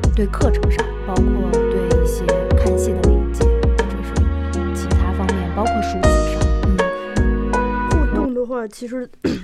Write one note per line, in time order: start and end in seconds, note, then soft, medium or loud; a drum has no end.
0.03 0.40 G#1 loud
0.03 4.50 G#3 medium
0.03 3.01 B3 medium
0.03 3.01 F#4 medium
0.03 kick loud
0.03 closed hi-hat medium
0.40 1.13 G#1 loud
0.40 1.57 G#4 medium
0.40 kick medium
0.40 closed hi-hat medium
0.63 kick medium
0.79 cross-stick loud
0.79 closed hi-hat medium
1.16 1.89 G#1 loud
1.16 2.25 G#3 medium
1.16 2.25 B3 soft
1.16 2.25 F#4 medium
1.16 kick medium
1.16 closed hi-hat medium
1.53 1.92 A#4 loud
1.53 closed hi-hat medium
1.90 2.48 G#1 medium
1.90 2.04 B4 medium
1.90 kick medium
1.90 closed hi-hat medium
2.28 2.67 C#5 loud
2.28 cross-stick loud
2.28 closed hi-hat medium
2.51 3.02 D#2 loud
2.51 kick loud
2.65 2.79 F#4 medium
2.65 closed hi-hat medium
3.03 3.40 A#1 loud
3.03 3.56 G#3 medium
3.03 4.52 A#3 medium
3.03 6.01 C#4 medium
3.03 3.56 C#4 soft
3.03 3.56 F4 medium
3.03 3.17 G#4 medium
3.03 kick loud
3.03 closed hi-hat medium
3.40 4.13 A#1 loud
3.40 4.87 A#4 medium
3.40 kick medium
3.40 closed hi-hat medium
3.63 kick medium
3.78 cross-stick loud
3.78 closed hi-hat medium
4.16 4.88 D#2 loud
4.16 kick medium
4.16 closed hi-hat medium
4.53 6.02 D#3 medium
4.53 6.00 G3 medium
4.53 6.00 C#4 medium
4.53 6.02 F4 medium
4.53 6.00 F4 medium
4.53 6.02 G4 medium
4.53 closed hi-hat medium
4.91 6.00 D#2 loud
4.91 kick medium
4.91 closed hi-hat medium
5.29 cross-stick medium
5.29 closed hi-hat medium
5.65 6.04 F5 medium
5.65 closed hi-hat medium
6.03 6.40 G#1 loud
6.03 6.83 G#3 medium
6.03 8.27 G#3 medium
6.03 6.84 B3 medium
6.03 8.27 B3 medium
6.03 6.84 D#4 medium
6.03 8.27 F#4 medium
6.03 6.85 F#4 medium
6.03 6.85 A#4 medium
6.03 6.81 D#5 loud
6.03 kick loud
6.03 closed hi-hat medium
6.03 crash medium
6.41 6.77 G#1 loud
6.41 kick medium
6.41 closed hi-hat medium
6.63 kick medium
6.78 7.49 C#5 medium
6.78 cross-stick loud
6.78 closed hi-hat medium
7.15 7.89 G#1 loud
7.15 7.83 G#3 medium
7.15 7.84 B3 medium
7.15 7.84 D#4 medium
7.15 7.84 F#4 medium
7.15 7.85 A#4 medium
7.15 kick medium
7.15 closed hi-hat medium
7.53 8.24 B4 medium
7.53 closed hi-hat medium
7.91 8.27 G#1 medium
7.91 kick loud
7.91 closed hi-hat medium
8.12 8.27 G#3 medium
8.12 8.27 B3 medium
8.12 8.27 D#4 medium
8.12 8.27 F#4 medium
8.12 8.27 G#4 medium